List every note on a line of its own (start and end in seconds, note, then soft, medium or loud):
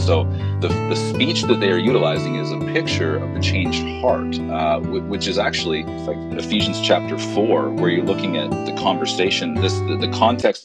0.00 0.39 F#2 medium
0.00 1.86 D3 medium
0.00 0.67 B3 medium
0.00 0.67 D4 medium
0.00 0.69 G4 medium
0.39 0.69 G2 medium
0.70 1.88 A2 medium
0.70 1.14 A4 loud
1.14 1.43 B4 loud
1.43 2.16 A4 medium
1.87 3.65 D3 medium
1.87 2.90 F#4 loud
2.16 2.60 E4 loud
2.61 3.59 E4 medium
2.85 3.65 C4 medium
2.90 3.35 G2 medium
2.90 3.65 D4 medium
3.35 3.64 F#2 medium
3.65 6.60 E2 medium
3.65 5.58 G4 medium
4.09 5.12 B3 medium
4.39 5.86 E4 medium
4.84 6.63 G3 medium
5.13 6.30 B3 medium
5.58 6.60 G4 medium
5.87 6.57 E4 medium
6.31 6.57 B3 medium
6.60 9.55 A2 medium
6.60 8.06 E4 loud
7.05 9.26 G3 soft
7.35 7.77 C4 soft
7.77 9.51 E3 medium
7.77 8.81 D4 medium
8.07 8.51 E4 medium
8.51 9.55 G4 loud
8.81 9.51 C4 medium
9.26 9.99 G3 medium
9.55 10.42 G2 medium
9.55 10.42 F#4 medium
10.00 10.42 B3 medium
10.30 10.42 D4 medium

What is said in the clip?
so the the speech that they are utilizing is a picture of the changed heart, uh, which is actually like Ephesians chapter four, where you're looking at the conversation. This the, the context